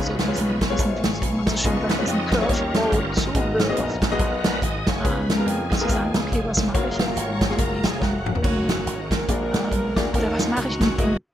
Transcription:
Already playing: C#2 C#3 F3 B3 D#4 F4 G#4 B4 C#5 F5 G#5 C#6
0.19 snare, closed hi-hat
0.28 B3 F4 G#4 C#5
0.36 B1, closed hi-hat
0.61 kick, snare, closed hi-hat
0.70 B3 F4 G#4 C#5
0.79 A#1, kick, closed hi-hat
1.04 G#1, snare, closed hi-hat
1.22 B1, kick, closed hi-hat
1.47 A#1, kick, snare, closed hi-hat
1.64 C#2 C#3 F3 B3 D#4 F4 G#4 D#5, kick, closed hi-hat
1.89 B4, snare, closed hi-hat
1.98 B3 F4 G#4 C#5
2.07 F2 D#5, closed hi-hat
2.26 D#5
2.32 C#5, kick, snare, closed hi-hat
2.41 B3 F4 G#4 C#5
2.49 D#2 D#3 G3 A#3 C#4 D#4 F4 A#4 C#5 D#5 G5 A#5, kick, closed hi-hat
2.55 G4
2.74 snare, closed hi-hat
2.80 G4
2.92 G1 A#4, kick, closed hi-hat
3.17 kick, snare, closed hi-hat
3.35 G#1 G#2 B3 F#4 G#4 D#5 F#5 G#5, kick, closed hi-hat
3.59 snare, closed hi-hat
3.69 B3 F#4 G#4 D#5
3.77 A#1, closed hi-hat
4.02 B3 F#4 A#4, kick, snare, closed hi-hat
4.12 B3 F#4 G#4 D#5
4.19 B1, kick, closed hi-hat
4.44 A#1 B4, snare, closed hi-hat
4.62 G#1 D#5, kick, closed hi-hat
4.87 F#1 C#5, kick, snare, closed hi-hat
5.04 C#2 C#3 B3 F4 G#4 B4 C#5 F5, kick, closed hi-hat
5.30 snare, closed hi-hat
5.34 A#4
5.38 B3 F4 G#4 A#4
5.46 F2 G#4, closed hi-hat
5.70 B3 D#4 F4, kick, snare, closed hi-hat
5.81 B3 E4 G#4 A#4
5.86 D#2 F4, kick, closed hi-hat
6.14 C#2, snare, closed hi-hat
6.32 F1, kick, closed hi-hat
6.57 kick, snare, closed hi-hat
6.74 F#1 G#3 A#3 F4 F#4 C#5 A#5, kick, closed hi-hat
6.99 snare, closed hi-hat
7.07 A#3 F4 F#4 A#4
7.16 G#1 C#5, closed hi-hat
7.41 kick, snare, closed hi-hat
7.50 G#3 F4 F#4 G#4
7.55 F#1 A#3 A#4, kick, closed hi-hat
7.84 F1 G#4, snare, closed hi-hat
8.02 F1 F#4, kick, snare
8.26 mid tom
8.35 floor tom
8.42 F#1 D#3 A#3 C#4 D#4 F#4 C#5 D#5 F#5 A#5, kick, crash
8.69 snare, closed hi-hat
8.86 G#1, closed hi-hat
9.11 A#4, kick, snare, closed hi-hat
9.28 A#1 A#2 D3 G#3 A#3 F#4 G#4 D5 F#5 G#5 A#5, kick, closed hi-hat
9.54 A#1, snare, closed hi-hat
9.72 B1, kick, closed hi-hat
9.96 D2 A#3 F#4 G#4 D5, kick, snare, closed hi-hat
10.13 D#2 D#3 A#3 C#4 D#4 F#4 A#4 C5 D#5 C#6, kick, closed hi-hat
10.19 C#5
10.39 F4, snare, closed hi-hat
10.56 C#2 F#4, closed hi-hat
10.81 kick, snare, closed hi-hat
10.98 F#1 E3 A#3 E4 G#4 D#5 G#5 D#6, kick, closed hi-hat

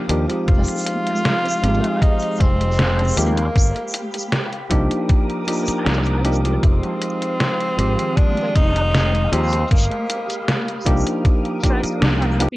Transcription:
Already playing: A#4 F5 D6 D#6
0.09 D#2 F3 A#3 D4 D#4 G4, closed hi-hat
0.28 F3 G#3 C4 D#4 G4, closed hi-hat
0.47 F1 G#3 F4 C6, kick, closed hi-hat
0.68 closed hi-hat
0.86 closed hi-hat
1.07 closed hi-hat
1.25 snare, closed hi-hat
1.45 closed hi-hat
1.62 G#1 F3 G#3 C4 D#4 G4, closed hi-hat
1.84 closed hi-hat
2.02 D#4, kick, closed hi-hat
2.22 closed hi-hat
2.40 F1 C4, kick, closed hi-hat
2.61 closed hi-hat
2.79 snare, closed hi-hat
2.99 closed hi-hat
3.16 D#2 F3 G#3 A#3 C4 D#4 G4, closed hi-hat
3.37 closed hi-hat
3.55 G1 G4 B5, kick, closed hi-hat
3.76 closed hi-hat
3.94 closed hi-hat
4.14 closed hi-hat
4.32 snare, closed hi-hat
4.53 closed hi-hat
4.70 C2 F3 A#3 D4 D#4 G4 A#4 D6 D#6, kick, closed hi-hat
4.91 closed hi-hat
5.09 kick, closed hi-hat
5.30 closed hi-hat
5.47 F3 A#3 D4 D#4 G4, closed hi-hat
5.68 muted fretless electric bass stroke, closed hi-hat
5.86 C2, snare, closed hi-hat
6.07 closed hi-hat
6.24 F3 A#3 D4 D#4 G4, closed hi-hat
6.43 F3 G#3 C4 D#4 G4, closed hi-hat
6.62 F1 G#3 C4 F5 C6 D#6, kick, closed hi-hat
6.83 closed hi-hat
7.02 closed hi-hat
7.22 closed hi-hat
7.40 snare, closed hi-hat
7.60 closed hi-hat
7.77 G#1 D#3 F3 G#3 C4 G4, closed hi-hat
7.99 closed hi-hat
8.17 D4, kick, closed hi-hat
8.37 closed hi-hat
8.55 F1 D#4, kick, closed hi-hat
8.76 closed hi-hat
8.94 snare, closed hi-hat
9.15 closed hi-hat
9.32 D#2 F3 G#3 C4 D#4 G4, closed hi-hat
9.53 closed hi-hat
9.71 G1 A#3 G4 B5, kick, closed hi-hat
9.91 closed hi-hat
10.10 closed hi-hat
10.30 closed hi-hat
10.48 snare, closed hi-hat
10.68 closed hi-hat
10.85 C2 F3 A#3 D4 D#4 G4 A#4 D6 D#6, kick, closed hi-hat
11.07 closed hi-hat
11.25 kick, closed hi-hat
11.45 closed hi-hat
11.63 F3 A#3 D4 D#4 G4, kick, closed hi-hat
11.83 muted fretless electric bass stroke, closed hi-hat
12.02 C2, snare, closed hi-hat
12.22 closed hi-hat
12.39 F3 A#3 D4 D#4 G4, closed hi-hat

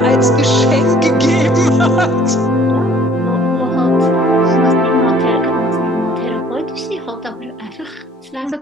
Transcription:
Already playing: A2 F3 A3 C4 G4 B4
3.09 F3 C4
3.25 C4
3.41 E4
3.58 G4
3.72 A4

